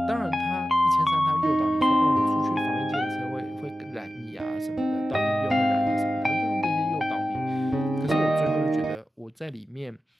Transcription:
Already playing: F2 G#4 F5
0.33 G#5
0.71 C6
1.07 C#6
1.43 D#4
1.81 C4 C6
2.16 G#2 G4
2.57 G#5
2.94 G5
4.40 D#4
4.78 C4
5.13 G#2 G4 D#5
5.50 C4 F5
5.86 D#4
6.25 G5
6.63 G#5
7.01 G5
7.35 C3
7.73 C#3
8.09 D#3 G3 A#3 D#4 G4 D#5
8.46 A#3
8.84 D#4

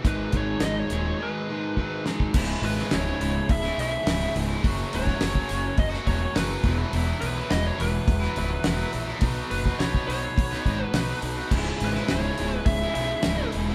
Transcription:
0.04 G#1 G#2 D#3 G#3 B4, kick, closed hi-hat
0.32 G#1 G#2 D#3 G#3 C#5, kick, closed hi-hat
0.60 G#1 G#2 D#3 G#3 D#5, snare, closed hi-hat
0.79 C#5
0.90 D#1 G#2 D#3 G#3, closed hi-hat
1.20 G#2 D#3 G#3 B4
1.50 G#2 D#3 G#3
1.77 G#2 D#3 G#3, kick
2.05 G#2 D#3 G#3, snare
2.20 kick
2.33 C#1 C#2 G#2 C#3 G#3 E4, kick, crash
2.46 C#3 G#3 E4
2.62 G#1 B4, open hi-hat
2.77 C#3 G#3 E4, snare
2.91 C#1 C#2 G#2 C#3 G#3 E4 C#5, snare, open hi-hat
3.19 C#1 G#2 C#3 G#3 E4, open hi-hat
3.34 C#3 G#3 E4, muted overdriven electric guitar stroke
3.49 C#1 E5, kick, open hi-hat
3.63 C#3 G#3 E4, snare
3.78 B1 G#2 C#3 G#3 E4 E5, open hi-hat
3.92 C#3 G#3 E4, muted overdriven electric guitar stroke
4.06 C#1 C#2 G#2 C#3 G#3 E4, snare, open hi-hat
4.19 C#3 G#3 E4
4.35 C#1 G#2 C#3 G#3 E4, open hi-hat
4.49 C#3 G#3 E4
4.61 F#1 F#2 C#3 F#3 A#3 C#4 F#4, kick, open hi-hat
4.78 F#3 A#3 C#4 F#4
4.93 C#1 C#5, open hi-hat
5.06 F#3 A#3 C#4 F#4, kick, snare
5.21 F#1 F#2 C#3 F#3 A#3 C#4 F#4, snare, open hi-hat
5.35 kick
5.47 F#1 F#3 A#3 C#4, open hi-hat
5.51 F#3 A#3 C#4 F#4
5.62 A#3 C#4 F#4, muted overdriven electric guitar stroke
5.67 F#3
5.77 F#1 D#5, kick, open hi-hat
5.92 F#3 A#3 C#4 F#4, snare
6.05 E1 F#3 A#3 C#4 F#4 C#5, kick, open hi-hat
6.19 F#3 A#3 C#4 F#4, muted overdriven electric guitar stroke
6.35 F#1 F#2 C#3 F#3 A#3 C#4 F#4 B4, snare, open hi-hat
6.47 F#3 A#3 C#4 F#4
6.62 E1 E2 B2 E3 F#3 B3 E4, kick, open hi-hat
6.78 E3 F#3 B3 E4
6.93 E1 E2 B2 E3 F#3 B3 E4, open hi-hat
7.06 E3 F#3 B3 E4
7.21 B1 B4, open hi-hat
7.35 E3 F#3 B3 E4
7.50 E1 E2 B2 E3 F#3 B3 E4 D#5, snare, open hi-hat
7.67 C#5
7.78 E1 E3 F#3 B3 E4 B4, open hi-hat
7.91 F#3 B3 E4, muted overdriven electric guitar stroke
7.95 E3
8.08 E1, kick, open hi-hat
8.22 E3 F#3 B3 E4, snare
8.36 C#1 E3 F#3 B3 E4, open hi-hat
8.50 E3 F#3 B3 E4, muted overdriven electric guitar stroke
8.64 E1 E2 B2 E3 F#3 B3 E4, snare, open hi-hat
8.77 E3 F#3 B3 E4
8.93 A#1 E3 F#3 B3 E4, open hi-hat
9.07 E3 F#3 B3 E4
9.21 B1 B2 F#3 B3 D#4 F#4 B4, kick, open hi-hat
9.35 B3 D#4 F#4 B4
9.51 F#1 B4, open hi-hat
9.64 B3 D#4 F#4 B4, kick, snare
9.78 B1 B2 F#3 B3 D#4 F#4 B4 C#5, snare, open hi-hat
9.95 kick
10.07 B1 B3 D#4 F#4 B4 C#5, open hi-hat
10.20 B3 D#4 F#4 B4, muted overdriven electric guitar stroke
10.38 B1, kick, open hi-hat
10.50 B3 D#4 F#4 B4, snare
10.65 G#1 B3 D#4 F#4 B4, kick, open hi-hat
10.79 B3 D#4 F#4 B4, muted overdriven electric guitar stroke
10.85 B4
10.93 B1 B2 F#3 B3 D#4 F#4 B4, snare, open hi-hat
11.09 B3 D#4 F#4 B4
11.22 B1 B3 D#4 F#4 B4, open hi-hat
11.36 B3 D#4 F#4 B4
11.51 C#1 C#2 G#2 C#3 G#3 C#4 E4 G#4 C#5, kick, crash
11.66 C#3 G#3 E4
11.80 G#1, open hi-hat
11.85 B4
11.94 C#3 G#3 E4, snare
12.08 C#1 C#2 G#2 C#3 G#3 E4 C#5, snare, open hi-hat
12.36 C#1 G#2 C#3 G#3 E4, open hi-hat
12.50 C#3 G#3 E4, muted overdriven electric guitar stroke
12.66 C#1 E5, kick, open hi-hat
12.80 C#3 G#3 E4
12.92 B1 G#2 C#3 G#3 E4 E5, open hi-hat
12.97 G#2 C#3 G#3 E4
13.08 C#3 G#3 E4, muted overdriven electric guitar stroke
13.22 C#1 C#2 G#2 C#3 G#3 E4, snare, open hi-hat
13.38 C#3 G#3 E4
13.52 E1 G#2 C#3 G#3 E4, open hi-hat
13.66 C#3 G#3 E4

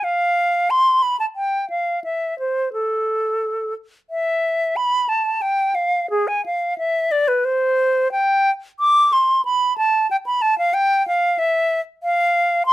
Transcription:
0.04 F5
0.70 C6
1.02 B5
1.20 A5
1.35 G5
1.70 F5
2.04 E5
2.39 C5
2.73 A4
4.10 E5
4.76 B5
5.09 A5
5.42 G5
5.75 F5
6.10 G#4
6.28 G#5
6.46 F5
6.78 E5
7.11 D5
7.28 B4
7.45 C5
8.12 G5
8.80 D6
9.13 C6
9.45 B5
9.78 A5
10.11 G5
10.26 B5
10.42 A5
10.58 F5
10.74 G5
11.08 F5
11.39 E5
12.03 F5
12.66 C6

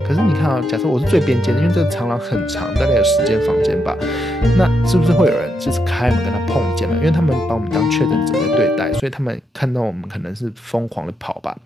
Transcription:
Already playing: G2 G3 A#4 C5
0.17 C4 D#4 G5
0.62 G#4
1.03 G2 G3 A#4
1.15 A4
1.21 A#4
1.47 D4
1.70 D5
1.90 G3
2.33 D2 D4
2.55 D#5
2.75 D2 G3 D5
3.18 D4 A4
3.60 G3
3.75 G4
4.01 D4 G4
4.41 A#1 A#3 A#4
4.84 F4
5.06 D5
5.26 A#3 C5
5.66 F2 F4
6.07 F2 A#3 A#4
6.48 F4 A#4
6.89 A#3
7.31 F4 A4
7.71 D#2 D#3 A#4
8.11 A#3
8.34 D5
8.53 G4
8.92 A#1 D#3

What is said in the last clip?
可是你看啊，假设我是最边间，因为这个长廊很长，大概有十间房间吧，那是不是会有人就是开门跟他碰见了？因为他们把我们当确诊者在对待，所以他们看到我们可能是疯狂的跑吧。